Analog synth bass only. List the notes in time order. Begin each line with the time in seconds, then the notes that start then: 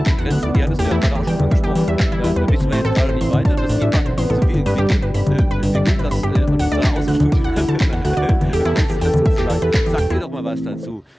0.19 E2
0.30 D2
0.43 D2
0.67 E2
0.79 E1
0.91 E2
1.15 E2
1.27 E2
1.39 E2
1.64 E2
1.76 E2
1.88 E2
2.12 E2
2.24 E2
2.36 E2
2.61 A1
2.72 A2
2.85 A1
3.09 A1
3.21 A1
3.33 A1
3.57 A1
3.69 A1
3.81 A1
4.06 B1
4.18 A1
4.30 A1
4.54 G1
4.66 G2
4.78 G1
5.02 G1
5.14 G1
5.27 G1
5.51 G1
5.63 G1
5.75 G1
5.99 A1
6.11 G1
6.23 G1
6.48 D2
6.60 D1
6.72 D2
6.96 D2
7.08 D2
7.20 D2
7.44 D2
7.56 D2
7.69 D2
7.93 E2
8.05 D2
8.17 D2
8.41 E2
8.53 E1
8.65 E2
8.90 E2
9.01 E2
9.14 E2
9.38 E2
9.50 E2
9.62 E2
9.86 E2
9.98 E1
10.11 E2